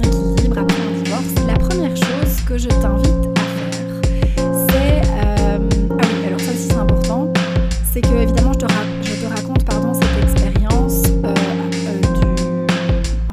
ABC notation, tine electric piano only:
X:1
M:4/4
L:1/16
Q:"Swing 16ths" 1/4=90
K:Bbdor
V:1 name="Tine electric piano" clef=bass
[G,,F,DB]3 [G,,F,DB]4- [G,,F,DB] [A,,F,Cc]6 z2 | [B,,F,Dc]8- [B,,F,Dc] z [B,,F,Dc]4- [B,,F,Dc] z | [G,,F,DB]3 [G,,F,DB]4- [G,,F,DB] [A,,F,Cc]6 z2 | [B,,F,Dc]8- [B,,F,Dc] z [B,,F,Dc]4- [B,,F,Dc] z |
[G,,F,DB]3 [G,,F,DB]4- [G,,F,DB] [A,,F,Cc]6 z2 |]